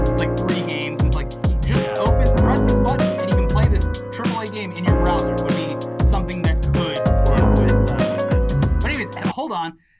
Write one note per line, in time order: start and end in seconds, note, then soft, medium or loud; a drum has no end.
0.00 0.42 A#1 loud
0.00 2.32 A#2 medium
0.00 2.33 F3 medium
0.00 2.34 C#4 medium
0.00 2.34 D#4 medium
0.00 1.73 G#4 medium
0.00 1.73 C5 medium
0.06 closed hi-hat soft
0.19 closed hi-hat medium
0.38 closed hi-hat medium
0.50 snare loud
0.50 closed hi-hat medium
0.69 closed hi-hat soft
0.81 closed hi-hat medium
0.99 1.11 B1 medium
0.99 kick medium
0.99 closed hi-hat medium
1.12 closed hi-hat medium
1.31 closed hi-hat soft
1.44 kick medium
1.44 closed hi-hat medium
1.63 1.73 C#2 medium
1.63 closed hi-hat soft
1.75 1.93 G#4 medium
1.75 1.93 C5 medium
1.75 snare loud
1.75 closed hi-hat loud
1.95 2.07 C5 medium
1.95 2.06 D#5 medium
1.95 closed hi-hat medium
2.06 2.33 G1 medium
2.06 2.24 C#5 medium
2.06 2.24 F5 medium
2.06 kick medium
2.06 closed hi-hat medium
2.24 2.55 G#4 medium
2.24 2.54 C5 medium
2.24 closed hi-hat soft
2.34 2.81 G#1 loud
2.34 4.82 G#2 medium
2.34 4.82 F#3 medium
2.34 4.83 B3 medium
2.34 kick loud
2.34 closed hi-hat medium
2.38 4.84 C#4 medium
2.38 4.85 B4 medium
2.56 closed hi-hat soft
2.68 2.96 B4 medium
2.68 closed hi-hat medium
2.88 2.98 B1 medium
2.88 closed hi-hat medium
2.99 3.17 D#5 medium
2.99 snare loud
2.99 closed hi-hat medium
3.18 3.30 C#5 medium
3.18 closed hi-hat soft
3.31 4.83 B4 medium
3.31 kick medium
3.31 closed hi-hat medium
3.49 3.61 C#2 medium
3.49 closed hi-hat medium
3.63 3.90 D#2 loud
3.63 kick medium
3.63 closed hi-hat medium
3.81 closed hi-hat medium
3.94 closed hi-hat medium
4.13 closed hi-hat soft
4.25 snare loud
4.25 closed hi-hat loud
4.46 closed hi-hat medium
4.56 closed hi-hat medium
4.76 closed hi-hat medium
4.86 5.42 A#1 loud
4.86 7.33 A#2 medium
4.86 7.33 F3 medium
4.86 7.34 C#4 medium
4.86 7.34 D#4 medium
4.86 kick loud
4.86 closed hi-hat medium
4.90 6.73 G#4 medium
4.90 6.73 C5 medium
5.06 closed hi-hat soft
5.19 closed hi-hat medium
5.38 closed hi-hat medium
5.50 snare loud
5.50 closed hi-hat medium
5.69 closed hi-hat soft
5.81 closed hi-hat medium
5.99 6.11 B1 medium
5.99 kick medium
5.99 closed hi-hat medium
6.13 closed hi-hat medium
6.31 closed hi-hat medium
6.44 kick medium
6.44 closed hi-hat medium
6.63 6.74 C#2 medium
6.63 closed hi-hat soft
6.75 6.93 G#4 medium
6.75 6.93 C5 medium
6.75 snare loud
6.75 closed hi-hat loud
6.96 7.07 C5 medium
6.96 7.06 D#5 medium
6.96 closed hi-hat medium
7.06 7.33 G1 medium
7.06 7.24 C#5 medium
7.06 7.24 F5 medium
7.06 kick loud
7.06 closed hi-hat medium
7.25 7.55 G#4 medium
7.25 7.55 C5 medium
7.25 closed hi-hat medium
7.34 7.81 G#1 loud
7.34 9.32 G#2 medium
7.34 9.32 F#3 medium
7.34 9.32 B3 medium
7.34 kick loud
7.34 closed hi-hat medium
7.38 9.32 C#4 medium
7.38 9.32 B4 medium
7.56 closed hi-hat soft
7.69 7.97 B4 medium
7.69 closed hi-hat medium
7.88 7.99 B1 medium
7.88 closed hi-hat medium
8.00 8.17 D#5 medium
8.00 snare loud
8.00 closed hi-hat medium
8.18 8.29 C#5 medium
8.18 closed hi-hat soft
8.30 9.32 B4 medium
8.30 kick loud
8.30 closed hi-hat medium
8.49 8.61 C#2 loud
8.49 closed hi-hat medium
8.63 8.90 D#2 loud
8.63 kick medium
8.63 closed hi-hat medium
8.81 closed hi-hat medium
8.94 closed hi-hat medium
9.13 closed hi-hat soft
9.25 snare loud
9.25 closed hi-hat loud